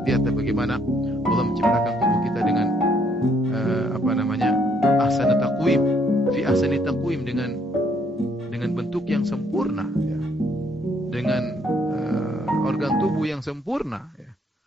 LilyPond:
<<
  \new Staff \with { instrumentName = "Felt piano" } { \time 4/4 \key ais \phrygian \tempo 4 = 73 << { r4. b''8 ais''8 gis''8 fis''8 gis''8 | r4. ges''8 eis''8 dis''8 cis''8. b'16 | cis''4. d''2 r8 | \key ees \minor r4. ees''8 ges''4 bes''8 aes''8 | } \\ { r2 <d'' eis''>2 | r2 <gis' cis''>4 <eis' gis'>4 | <fis' ais'>4. <eis' gis'>2 r8 | r2 bes'2 | } >> }
  \new Staff \with { instrumentName = "Felt piano" } { \clef bass \time 4/4 \key ais \phrygian cis,8 gis,8 cis8 eis8 ais,8 eis8 d'8 eis'8 | c8 ges8 c'8 ees'8 cis8 gis8 cis8 gis8 | fis,8 cis8 ais4 ais,8 eis8 gis8 d'8 | \key ees \minor ees,8 bes,8 ges8 bes,8 ees8 bes,8 ees8 bes,8 | }
>>